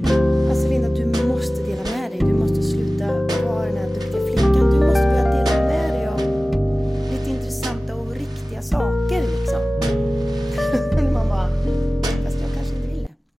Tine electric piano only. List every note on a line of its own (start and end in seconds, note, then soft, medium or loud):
0.00 2.19 F3 soft
0.00 2.20 C4 soft
0.08 2.23 E4 soft
0.08 2.21 G4 medium
0.08 1.11 C5 medium
1.19 1.59 B4 medium
2.21 4.37 F3 soft
2.21 4.37 B3 soft
2.21 4.37 D#4 soft
2.21 4.37 G4 medium
3.09 3.27 C5 medium
3.34 4.17 B4 medium
4.14 4.34 A4 medium
4.38 8.72 D#3 soft
4.38 8.73 A#3 soft
4.38 6.15 C4 soft
4.38 4.42 G4 soft
4.43 4.63 G4 medium
4.61 4.73 A#4 medium
4.82 5.11 D5 medium
4.95 5.19 G5 medium
5.26 5.44 F5 medium
5.51 7.61 D#5 medium
6.16 8.72 D3 soft
6.16 8.72 C4 soft
6.16 8.73 G4 soft
8.80 9.46 A#4 medium
9.48 10.51 C#5 medium
9.77 13.07 D3 soft
9.77 13.07 A#3 soft
9.85 13.07 C3 soft
9.85 13.07 G#4 soft
10.58 11.62 D5 medium
11.65 13.07 C4 soft
11.65 13.07 D4 soft
11.65 13.07 A#4 soft